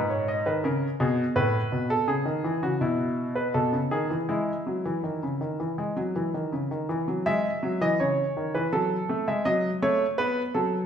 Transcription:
0.00 0.45 G#2 medium
0.10 0.28 C#5 medium
0.28 0.46 D#5 medium
0.46 0.64 D#3 medium
0.46 0.64 B4 medium
0.64 0.87 C#3 medium
0.64 0.87 A#4 medium
1.00 1.23 B2 loud
1.00 1.23 G#4 medium
1.36 1.59 A2 medium
1.36 1.89 B4 loud
1.72 1.95 B2 medium
1.90 2.08 A4 loud
2.08 2.26 C#3 medium
2.08 2.61 G#4 medium
2.25 2.44 D#3 medium
2.44 2.63 E3 medium
2.63 2.81 C#3 medium
2.63 2.81 F#4 medium
2.81 3.52 B2 medium
2.81 3.35 E4 medium
3.35 3.54 B4 medium
3.54 3.73 B2 medium
3.54 3.77 A4 medium
3.73 3.91 C#3 medium
3.91 4.10 D#3 medium
3.91 4.15 G#4 medium
4.10 4.29 E3 medium
4.29 4.52 G#3 medium
4.29 6.85 E4 medium
4.67 4.85 F#3 medium
4.85 5.03 E3 medium
5.04 5.22 D#3 medium
5.23 5.41 C#3 medium
5.41 5.59 D#3 medium
5.60 5.78 E3 medium
5.78 5.96 G#3 medium
5.96 6.15 F#3 medium
6.16 6.34 E3 medium
6.34 6.52 D#3 medium
6.52 6.70 C#3 medium
6.71 6.89 D#3 medium
6.89 7.07 E3 medium
7.08 7.26 F#3 medium
7.26 7.49 G#3 medium
7.26 7.80 E5 loud
7.63 7.81 F#3 medium
7.81 7.99 E3 medium
7.81 7.99 D#5 loud
8.00 8.23 C#3 medium
8.00 8.53 C#5 medium
8.37 8.54 D#3 medium
8.55 8.73 E3 medium
8.55 8.72 B4 medium
8.73 8.95 F#3 medium
8.73 9.26 A4 loud
9.09 9.27 A3 medium
9.28 9.46 G#3 medium
9.28 9.46 E5 medium
9.45 9.68 F#3 medium
9.45 9.68 D#5 loud
9.82 10.05 A3 medium
9.82 10.05 C#5 loud
10.18 10.41 B3 medium
10.18 10.41 B4 loud
10.55 10.86 F#3 medium
10.55 10.77 A4 medium

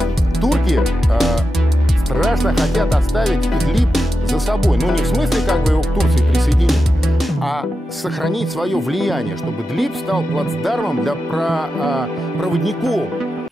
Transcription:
0.00 0.50 E1 loud
0.00 7.33 E3 medium
0.00 0.09 G3 loud
0.00 7.33 B3 medium
0.00 0.10 B3 medium
0.00 7.34 D4 medium
0.00 0.09 E4 medium
0.00 1.87 G4 medium
0.00 0.09 B4 loud
0.00 closed hi-hat medium
0.17 0.27 E3 medium
0.17 kick loud
0.17 cross-stick soft
0.17 closed hi-hat medium
0.35 0.45 E3 medium
0.35 closed hi-hat medium
0.52 0.85 B1 loud
0.52 0.67 E3 loud
0.52 cross-stick medium
0.52 closed hi-hat medium
0.69 closed hi-hat medium
0.77 0.83 G3 medium
0.77 0.83 E4 medium
0.77 0.83 B4 loud
0.86 1.36 E1 loud
0.86 1.01 B3 loud
0.86 closed hi-hat medium
1.03 1.13 B3 medium
1.03 kick loud
1.03 closed hi-hat medium
1.20 1.30 E3 medium
1.20 snare loud
1.20 closed hi-hat medium
1.37 1.47 E3 medium
1.37 kick medium
1.37 closed hi-hat medium
1.55 1.88 D2 medium
1.55 1.70 E3 loud
1.55 closed hi-hat medium
1.72 closed hi-hat medium
1.89 3.25 E1 loud
1.89 2.04 E3 loud
1.89 7.35 B4 medium
1.89 kick loud
1.89 closed hi-hat medium
2.06 closed hi-hat medium
2.15 2.23 G3 medium
2.15 2.23 E4 medium
2.15 2.23 B4 loud
2.23 2.38 B3 loud
2.23 closed hi-hat medium
2.40 2.50 B3 medium
2.40 closed hi-hat medium
2.57 2.67 E3 medium
2.57 snare loud
2.57 closed hi-hat medium
2.75 2.85 E3 medium
2.75 2.83 G3 loud
2.75 2.83 E4 medium
2.75 2.83 B4 loud
2.75 closed hi-hat medium
2.92 3.07 E3 loud
2.92 kick loud
2.92 cross-stick soft
2.92 closed hi-hat medium
3.09 closed hi-hat medium
3.26 4.62 E1 loud
3.26 3.41 B3 loud
3.26 closed hi-hat loud
3.43 3.53 B3 medium
3.43 closed hi-hat medium
3.52 3.57 G3 medium
3.52 3.57 E4 medium
3.52 3.57 B4 loud
3.60 3.70 E3 medium
3.60 closed hi-hat medium
3.77 3.87 E3 medium
3.77 kick loud
3.77 cross-stick soft
3.77 closed hi-hat medium
3.95 4.10 E3 loud
3.95 snare loud
3.95 closed hi-hat medium
4.12 closed hi-hat medium
4.29 4.44 B3 loud
4.29 closed hi-hat medium
4.46 4.56 B3 medium
4.46 closed hi-hat medium
4.63 5.99 E1 loud
4.63 4.73 E3 medium
4.63 kick loud
4.63 closed hi-hat loud
4.80 4.90 E3 medium
4.80 closed hi-hat medium
4.89 4.98 G3 medium
4.89 4.98 E4 medium
4.89 4.98 B4 loud
4.97 5.12 E3 loud
4.97 closed hi-hat medium
5.15 closed hi-hat medium
5.32 5.47 B3 loud
5.32 snare loud
5.32 closed hi-hat medium
5.49 5.58 G3 loud
5.49 5.59 B3 medium
5.49 5.58 E4 medium
5.49 5.58 B4 loud
5.49 closed hi-hat medium
5.66 5.76 E3 medium
5.66 kick loud
5.66 cross-stick soft
5.66 closed hi-hat loud
5.83 5.93 E3 medium
5.83 closed hi-hat medium
6.00 6.33 D2 loud
6.00 6.15 E3 loud
6.00 cross-stick medium
6.00 closed hi-hat loud
6.18 closed hi-hat medium
6.35 6.68 B1 loud
6.35 6.50 B3 loud
6.35 closed hi-hat loud
6.52 6.62 B3 medium
6.52 kick loud
6.52 closed hi-hat medium
6.69 7.19 D2 loud
6.69 6.79 E3 medium
6.69 snare loud
6.69 closed hi-hat medium
6.86 6.96 E3 medium
6.86 kick medium
6.86 closed hi-hat medium
7.03 7.18 E3 loud
7.03 cross-stick medium
7.03 closed hi-hat medium
7.20 snare medium
7.20 closed hi-hat medium
7.29 mid tom medium
7.38 7.52 E3 loud
7.38 13.48 E3 medium
7.38 13.48 B3 medium
7.38 13.48 E4 medium
7.38 10.11 G4 medium
7.56 13.48 D4 medium
7.63 7.72 G3 medium
7.63 7.72 E4 medium
7.63 7.72 B4 loud
7.71 7.87 B3 loud
7.71 13.48 G4 medium
7.89 7.99 B3 medium
8.05 8.16 E3 medium
8.05 13.48 B4 medium
8.23 8.33 E3 medium
8.23 8.32 G3 loud
8.23 8.32 E4 medium
8.23 8.32 B4 loud
8.40 8.55 E3 loud
8.75 8.90 B3 loud
8.92 9.02 B3 medium
9.00 9.06 G3 medium
9.00 9.06 E4 medium
9.00 9.06 B4 loud
9.09 9.19 E3 medium
9.26 9.36 E3 medium
9.43 9.58 E3 loud
9.78 9.92 B3 medium
9.95 10.05 B3 medium
10.12 10.22 E3 medium
10.12 12.85 A4 medium
10.29 10.39 E3 medium
10.37 10.46 G3 medium
10.37 10.46 E4 medium
10.37 10.46 B4 loud
10.46 10.61 E3 loud
10.80 10.95 B3 loud
10.97 11.06 G3 loud
10.97 11.07 B3 medium
10.97 11.06 E4 medium
10.97 11.06 B4 loud
11.15 11.25 E3 medium
11.32 11.42 E3 medium
11.49 11.64 E3 medium
11.75 11.80 G3 medium
11.75 11.80 E4 medium
11.75 11.80 B4 medium
11.83 11.98 B3 loud
12.00 12.10 B3 medium
12.18 12.27 E3 medium
12.35 12.45 E3 medium
12.52 12.67 E3 loud
12.86 13.01 E3 loud
12.86 13.48 G4 medium
13.12 13.20 G3 medium
13.12 13.20 E4 medium
13.12 13.20 B4 loud
13.20 13.35 B3 loud
13.38 13.47 B3 medium

